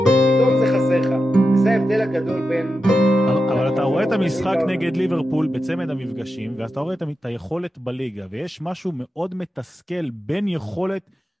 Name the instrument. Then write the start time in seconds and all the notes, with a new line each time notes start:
steel-string acoustic guitar
Already playing: G3
0.05 C3 C5
0.50 D#4
1.34 G3
2.29 D#4
2.83 C3 G3 C4
2.88 D#4 C5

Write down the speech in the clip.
פתאום זה חסר לך, וזה ההבדל הגדול בין... אבל אתה רואה את המשחק נגד ליברפול בצמד המפגשים, ואז אתה רואה את היכולת בליגה, ויש משהו מאוד מתסכל בין יכולת...